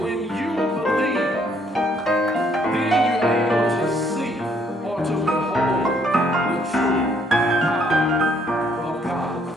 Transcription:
0.00 0.15 F3 soft
0.00 0.15 A#3 soft
0.00 0.15 F4 soft
0.29 0.53 G2 medium
0.56 0.72 G3 soft
0.56 0.73 A#3 soft
0.56 0.73 D#4 soft
0.56 0.84 A#4 medium
0.56 0.82 D#5 medium
0.85 1.10 G#2 medium
0.85 1.03 C4 soft
0.85 1.13 G#4 soft
0.85 1.10 C5 medium
1.15 1.31 G3 soft
1.15 1.31 C4 soft
1.15 1.32 D#4 soft
1.15 1.33 A#4 medium
1.15 1.31 D5 medium
1.34 1.45 C5 soft
1.34 1.43 D#5 medium
1.45 1.70 G2 medium
1.75 1.91 G3 soft
1.75 1.92 A#3 soft
1.75 1.91 D#4 soft
1.75 2.02 D#5 medium
1.75 1.99 G5 medium
2.06 2.29 G#2 medium
2.06 2.32 C5 medium
2.06 2.30 D#5 medium
2.34 2.50 F3 soft
2.34 2.50 C4 soft
2.34 2.50 F4 medium
2.34 2.52 C5 medium
2.34 2.49 F5 medium
2.54 2.63 D#5 medium
2.54 2.61 G5 medium
2.64 2.88 A2 medium
2.64 2.80 C4 medium
2.91 3.07 A3 medium
2.91 3.08 C4 soft
2.91 3.08 D#4 soft
2.91 3.19 D#5 medium
2.91 3.16 F#5 loud
3.22 3.46 A#2 medium
3.22 3.38 G3 medium
3.22 3.38 A#3 soft
3.22 3.39 D#4 medium
3.22 3.49 A#4 medium
3.22 3.46 D#5 medium
3.50 3.75 A#2 medium
3.50 3.66 G#3 soft
3.50 3.67 A#3 soft
3.50 3.67 D4 medium
3.50 3.67 F4 soft
3.50 3.78 A#4 medium
3.50 3.75 D5 medium
3.79 4.04 D#3 medium
3.79 3.97 G4 soft
3.79 4.82 A#4 soft
3.79 4.70 D#5 medium
4.10 4.25 G3 soft
4.10 4.26 A#3 soft
4.10 4.26 D#4 soft
4.39 4.63 A#2 medium
4.68 4.84 G3 soft
4.68 4.84 A#3 soft
4.68 4.84 D#4 soft
4.97 5.22 D#2 medium
4.97 5.22 D#3 medium
5.27 5.43 G3 soft
5.27 5.43 A#3 soft
5.27 5.43 D#4 soft
5.27 5.54 D#5 medium
5.27 5.53 A#5 medium
5.27 5.51 D#6 medium
5.55 5.80 C2 medium
5.55 5.80 C3 medium
5.55 5.83 A#4 medium
5.55 5.82 G5 medium
5.55 5.79 A#5 medium
5.85 6.01 G3 soft
5.85 6.01 C4 soft
5.85 6.01 E4 soft
5.85 6.03 C5 medium
5.85 6.01 C6 medium
6.04 6.14 D5 medium
6.04 6.12 D6 medium
6.14 6.39 F1 medium
6.14 6.39 F2 medium
6.14 6.32 D#5 medium
6.14 6.30 D#6 medium
6.33 7.17 F5 medium
6.33 7.17 C6 medium
6.33 7.07 F6 medium
6.44 6.60 G#3 medium
6.44 6.60 C4 medium
6.44 6.60 D#4 soft
6.73 6.97 C2 medium
6.73 6.97 C3 medium
7.03 7.18 G#3 soft
7.03 7.18 C4 soft
7.03 7.19 D#4 soft
7.31 7.55 A#1 medium
7.31 7.56 A#2 medium
7.31 7.49 G#5 medium
7.31 7.47 G#6 loud
7.50 7.58 G6 medium
7.61 7.77 F3 soft
7.61 7.77 C4 soft
7.61 7.78 D4 soft
7.61 7.79 F5 medium
7.61 7.77 F6 medium
7.80 7.88 D#6 medium
7.90 8.14 D#2 medium
7.90 8.14 D#3 medium
7.90 8.08 G5 medium
7.90 8.06 G6 medium
8.09 8.19 F5 medium
8.09 8.17 F6 medium
8.20 8.35 G3 soft
8.20 8.35 A#3 soft
8.20 8.36 D#4 soft
8.20 8.47 G5 soft
8.20 8.47 D#6 medium
8.20 8.44 G6 medium
8.47 8.72 A#1 soft
8.47 8.72 A#2 medium
8.47 9.32 D5 soft
8.47 9.32 A#5 soft
8.47 9.22 D6 medium
8.77 8.93 F3 soft
8.77 8.93 A#3 soft
8.77 8.93 F4 soft
9.04 9.30 F1 medium
9.04 9.30 F2 medium
9.34 9.51 F3 soft
9.34 9.51 A#3 soft
9.34 9.51 F4 soft

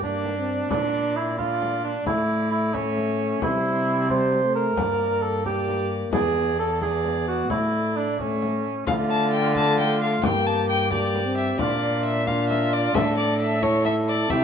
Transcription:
0.00 0.69 G2 medium
0.00 0.70 D4 medium
0.00 frame drum soft
0.04 0.37 A#3 medium
0.04 0.70 D5 medium
0.25 frame drum soft
0.38 0.71 C4 medium
0.71 2.04 A#2 medium
0.71 1.18 D4 medium
0.71 1.38 D4 medium
0.71 1.38 D5 medium
0.71 frame drum medium
1.16 1.38 E4 medium
1.39 2.09 D4 medium
1.39 1.83 F4 medium
1.39 2.06 D5 medium
1.39 frame drum soft
1.62 frame drum soft
1.84 2.06 D4 medium
2.06 3.40 A2 medium
2.06 2.74 A3 medium
2.06 2.51 E4 medium
2.06 2.76 D5 medium
2.06 frame drum medium
2.51 2.76 E4 medium
2.74 3.41 A3 medium
2.74 3.42 C#4 medium
2.74 3.42 E5 medium
2.74 frame drum soft
2.97 frame drum soft
3.42 4.74 C3 medium
3.42 4.06 G3 medium
3.42 4.09 E4 medium
3.42 4.07 C5 medium
3.42 frame drum medium
4.10 4.43 G3 medium
4.10 4.76 C5 medium
4.10 4.54 C5 medium
4.10 frame drum soft
4.32 frame drum soft
4.44 4.77 A3 medium
4.55 5.24 A#4 medium
4.77 6.11 G2 medium
4.77 5.44 A#3 medium
4.77 5.44 D5 medium
4.77 frame drum medium
5.22 5.45 A4 medium
5.45 6.15 A#3 medium
5.45 5.89 G4 medium
5.45 6.12 D5 medium
5.45 frame drum soft
5.68 frame drum soft
6.13 7.47 E2 medium
6.13 6.65 B3 medium
6.13 6.56 G#4 medium
6.13 6.80 D5 medium
6.13 frame drum medium
6.59 6.81 A4 medium
6.82 7.52 B3 medium
6.82 7.27 G#4 medium
6.82 7.49 D5 medium
6.82 frame drum soft
7.05 frame drum soft
7.28 7.50 F#4 medium
7.50 8.65 A2 medium
7.50 8.19 A3 medium
7.50 7.98 E4 medium
7.50 8.18 D5 medium
7.50 frame drum medium
7.96 8.19 D4 medium
8.19 8.64 A3 medium
8.19 8.86 C#4 medium
8.19 8.66 E5 medium
8.19 frame drum soft
8.42 frame drum soft
8.87 10.20 D3 medium
8.87 9.52 A3 medium
8.87 9.52 F4 medium
8.87 8.95 F5 medium
8.87 frame drum medium
9.10 9.33 A5 loud
9.33 9.55 G5 loud
9.55 10.23 A3 medium
9.55 10.26 F4 medium
9.55 9.79 A5 loud
9.55 frame drum soft
9.78 10.01 G5 loud
9.78 frame drum soft
10.02 10.23 F5 loud
10.23 11.57 G2 medium
10.23 10.91 A#3 medium
10.23 10.91 G4 medium
10.23 10.48 G5 loud
10.23 frame drum medium
10.47 10.69 A5 loud
10.70 10.92 G5 loud
10.91 11.27 A#3 medium
10.91 11.62 G4 medium
10.91 11.37 D5 loud
10.91 frame drum soft
11.14 frame drum soft
11.25 11.61 C4 medium
11.37 11.59 E5 medium
11.59 12.92 A#2 medium
11.59 12.27 D4 medium
11.59 12.11 F4 medium
11.59 12.04 D5 medium
11.59 frame drum medium
12.05 12.29 E5 loud
12.27 12.94 D4 medium
12.27 12.97 F4 medium
12.27 12.49 F5 loud
12.27 frame drum medium
12.50 12.74 E5 loud
12.50 frame drum soft
12.73 12.97 D5 loud
12.95 14.28 A2 medium
12.95 13.62 D4 medium
12.95 13.63 A4 medium
12.95 13.17 E5 loud
12.95 frame drum medium
13.18 13.40 D5 medium
13.41 13.64 E5 loud
13.62 14.29 E4 medium
13.62 14.30 A4 medium
13.62 13.85 C#5 loud
13.62 frame drum medium
13.85 13.94 E5 loud
13.85 frame drum medium
14.09 14.32 D5 loud
14.30 14.44 C3 medium
14.30 14.44 E4 medium
14.30 14.44 G4 medium
14.30 14.44 E5 loud
14.30 frame drum medium

